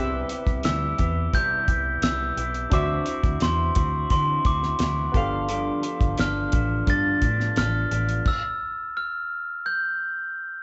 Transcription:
0.00 0.23 C2 medium
0.00 0.29 C3 medium
0.00 0.30 G3 medium
0.00 0.30 B3 medium
0.00 2.67 C4 medium
0.00 0.29 E4 medium
0.00 0.28 G4 loud
0.00 2.67 G4 medium
0.00 2.68 B4 medium
0.00 2.69 E5 medium
0.29 0.63 B3 soft
0.29 0.64 E4 medium
0.29 0.64 G4 medium
0.29 closed hi-hat medium
0.47 0.60 C2 medium
0.47 kick medium
0.47 closed hi-hat soft
0.63 0.92 D2 medium
0.63 0.99 G3 medium
0.63 0.99 B3 medium
0.63 0.98 E4 medium
0.63 0.97 G4 medium
0.63 1.36 E6 medium
0.63 snare loud
0.63 closed hi-hat medium
0.98 1.27 E2 medium
0.98 1.33 B3 soft
0.98 1.33 E4 soft
0.98 1.33 G4 soft
0.98 kick medium
0.98 closed hi-hat medium
1.33 1.68 C3 medium
1.33 1.61 C3 medium
1.33 1.68 G3 medium
1.33 1.68 B3 medium
1.33 1.68 E4 medium
1.33 1.66 G4 medium
1.33 2.05 G6 loud
1.33 kick medium
1.33 closed hi-hat medium
1.68 1.96 C2 medium
1.68 2.03 B3 soft
1.68 2.03 E4 soft
1.68 2.02 G4 medium
1.68 kick medium
1.68 closed hi-hat medium
2.02 2.30 C2 medium
2.02 2.37 G3 soft
2.02 2.38 B3 medium
2.02 2.37 E4 medium
2.02 2.36 G4 medium
2.02 2.74 E6 medium
2.02 snare loud
2.02 closed hi-hat medium
2.37 2.65 B1 medium
2.37 2.72 B3 soft
2.37 2.72 E4 soft
2.37 2.72 G4 medium
2.37 closed hi-hat medium
2.54 closed hi-hat soft
2.70 2.99 D2 medium
2.70 3.07 D3 medium
2.70 3.07 E3 medium
2.70 3.07 C4 medium
2.70 5.09 D4 medium
2.70 3.06 E4 medium
2.70 5.10 F#4 medium
2.70 3.05 F#4 medium
2.70 5.11 C5 medium
2.70 3.44 D6 medium
2.70 kick loud
2.70 closed hi-hat medium
2.75 5.12 E5 medium
3.06 3.40 C4 soft
3.06 3.41 E4 soft
3.06 3.41 F#4 medium
3.06 closed hi-hat medium
3.24 3.38 D2 medium
3.24 kick medium
3.24 closed hi-hat soft
3.40 3.69 E2 medium
3.40 3.75 E3 medium
3.40 3.76 C4 medium
3.40 3.75 E4 medium
3.40 3.74 F#4 medium
3.40 4.10 C6 medium
3.40 snare loud
3.40 closed hi-hat medium
3.75 4.04 D2 medium
3.75 4.10 C4 soft
3.75 4.11 E4 soft
3.75 4.10 F#4 medium
3.75 kick loud
3.75 closed hi-hat medium
4.10 4.45 D3 medium
4.10 4.38 D3 medium
4.10 4.45 E3 medium
4.10 4.46 C4 medium
4.10 4.45 E4 medium
4.10 4.43 F#4 medium
4.10 4.47 C6 medium
4.10 kick medium
4.10 closed hi-hat medium
4.44 4.73 D2 medium
4.44 4.79 C4 soft
4.44 4.79 E4 soft
4.44 4.79 F#4 soft
4.44 5.11 D6 medium
4.44 kick medium
4.44 closed hi-hat medium
4.63 snare soft
4.79 5.07 D2 medium
4.79 5.14 E3 medium
4.79 5.14 C4 medium
4.79 5.14 E4 medium
4.79 5.14 F#4 medium
4.79 snare loud
4.79 closed hi-hat medium
5.12 5.70 G1 medium
5.12 7.86 B3 medium
5.12 5.48 B3 soft
5.12 5.48 D4 soft
5.12 7.87 G4 medium
5.12 5.49 A4 medium
5.12 7.88 A4 medium
5.12 kick medium
5.12 closed hi-hat medium
5.16 5.48 F3 soft
5.16 7.89 F5 medium
5.48 5.83 G2 medium
5.48 5.84 D3 medium
5.48 5.84 F3 medium
5.48 5.83 B3 medium
5.48 5.82 D4 medium
5.48 5.81 A4 medium
5.48 closed hi-hat medium
5.82 6.16 F3 soft
5.82 6.16 B3 soft
5.82 6.17 D4 medium
5.82 6.18 A4 medium
5.82 closed hi-hat medium
6.01 6.15 G1 loud
6.01 kick medium
6.01 closed hi-hat soft
6.17 6.46 G1 loud
6.17 6.52 F3 medium
6.17 6.52 B3 medium
6.17 6.51 D4 medium
6.17 6.50 A4 medium
6.17 6.91 F6 medium
6.17 snare loud
6.17 closed hi-hat medium
6.52 6.81 A1 medium
6.52 6.86 F3 soft
6.52 6.86 B3 medium
6.52 6.87 D4 soft
6.52 6.87 A4 medium
6.52 kick medium
6.52 closed hi-hat medium
6.87 7.22 G2 medium
6.87 7.15 G2 medium
6.87 7.22 D3 medium
6.87 7.22 F3 medium
6.87 7.22 B3 medium
6.87 7.21 D4 medium
6.87 7.20 A4 medium
6.87 7.54 A6 loud
6.87 kick medium
6.87 closed hi-hat medium
7.21 7.50 A2 medium
7.21 7.55 F3 soft
7.21 7.56 B3 soft
7.21 7.57 D4 soft
7.21 7.56 A4 medium
7.21 kick medium
7.21 closed hi-hat medium
7.40 snare soft
7.56 7.84 A1 loud
7.56 7.91 F3 medium
7.56 7.91 B3 medium
7.56 7.90 D4 medium
7.56 7.90 A4 medium
7.56 8.23 F6 medium
7.56 snare loud
7.56 closed hi-hat medium
7.91 8.19 A1 medium
7.91 8.27 F3 soft
7.91 8.27 B3 soft
7.91 8.26 D4 soft
7.91 8.26 A4 soft
7.91 closed hi-hat medium
8.09 closed hi-hat soft
8.25 8.98 E6 medium
8.25 kick medium
8.25 crash medium
8.97 9.67 F6 medium
9.66 10.62 G6 medium

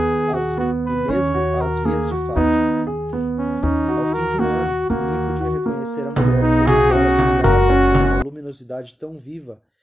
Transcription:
0.00 1.06 D#2 medium
0.00 0.25 B3 medium
0.00 0.36 G#4 medium
0.32 0.59 F#4 medium
0.32 0.54 G#4 medium
0.58 1.01 B3 medium
0.58 0.71 F#4 medium
0.86 1.12 B4 medium
1.08 2.34 D#2 medium
1.08 1.30 C#4 medium
1.08 1.62 C#5 medium
1.34 1.78 F#4 medium
1.61 1.87 A#4 medium
1.85 2.07 A#3 medium
1.85 2.11 G#4 medium
2.11 2.33 F#4 medium
2.36 3.61 D#2 medium
2.36 2.80 B3 medium
2.36 2.84 D#4 medium
2.87 3.09 G#4 medium
3.13 3.56 B3 medium
3.38 3.65 C#4 medium
3.63 4.88 D#2 medium
3.63 3.85 C#4 medium
3.63 4.15 D#4 medium
3.88 4.32 F#4 medium
4.14 4.41 A#4 medium
4.39 4.61 A#3 medium
4.39 4.89 F#4 medium
4.64 4.86 F#4 medium
4.90 5.52 D#2 medium
4.90 5.33 A#3 medium
4.90 5.62 F#4 medium
5.41 5.63 F#4 medium
5.66 6.09 A#3 medium
6.16 7.42 B1 medium
6.16 7.42 C#3 medium
6.16 7.43 B3 medium
6.16 6.60 B3 medium
6.16 7.42 D#4 medium
6.16 frame drum medium
6.42 6.68 D#4 medium
6.42 frame drum soft
6.67 6.89 F#4 medium
6.67 6.93 G#4 loud
6.67 frame drum medium
6.92 7.37 C#4 medium
6.92 7.43 F#4 medium
7.19 frame drum medium
7.43 8.22 F#1 medium
7.43 8.22 A#2 medium
7.43 8.22 G#3 medium
7.43 8.22 F#4 loud
7.43 8.22 F#4 medium
7.43 7.66 A#4 medium
7.43 frame drum medium
7.69 8.13 C#4 medium
7.69 frame drum soft
7.95 frame drum medium

